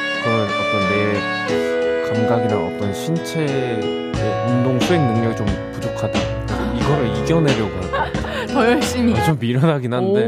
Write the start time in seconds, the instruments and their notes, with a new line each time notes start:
Already playing: steel-string acoustic guitar D3 F#3 A3 D4 F#4, fiddle C#5
0.14 steel-string acoustic guitar A2, fiddle D5
0.48 steel-string acoustic guitar A3, fiddle D5
0.81 steel-string acoustic guitar F#3 D4
1.14 steel-string acoustic guitar F#4, fiddle C#5
1.48 steel-string acoustic guitar E3 B3 E4 G#4, fiddle B4
1.82 steel-string acoustic guitar G#4
2.14 steel-string acoustic guitar B3 G#4
2.49 steel-string acoustic guitar G#4
2.82 steel-string acoustic guitar B2
3.16 steel-string acoustic guitar E4
3.47 steel-string acoustic guitar B3 G#4
3.82 steel-string acoustic guitar G#4
4.14 upright bass A1, steel-string acoustic guitar E3 C#4 E4, kick, closed hi-hat
4.18 steel-string acoustic guitar F#4
4.47 steel-string acoustic guitar E4, closed hi-hat
4.81 upright bass G#1, steel-string acoustic guitar E3 F#4, snare, closed hi-hat
5.14 steel-string acoustic guitar E4, closed hi-hat
5.47 upright bass A1, steel-string acoustic guitar A2, kick, closed hi-hat
5.81 steel-string acoustic guitar C#4, closed hi-hat
6.14 upright bass B1, steel-string acoustic guitar A2, snare, closed hi-hat
6.48 steel-string acoustic guitar B2, closed hi-hat
6.81 upright bass C#2, steel-string acoustic guitar C#3 F3 B3 F4 G#4, kick, closed hi-hat
7.14 steel-string acoustic guitar F4, closed hi-hat
7.48 upright bass C#2, steel-string acoustic guitar F3 G#4, snare, closed hi-hat
7.81 steel-string acoustic guitar F4, closed hi-hat
8.14 upright bass D2, steel-string acoustic guitar G#2, kick, closed hi-hat
8.47 steel-string acoustic guitar B3, closed hi-hat
8.81 upright bass F2, steel-string acoustic guitar F3 F4, snare, closed hi-hat
9.15 steel-string acoustic guitar F4, fiddle G#4, closed hi-hat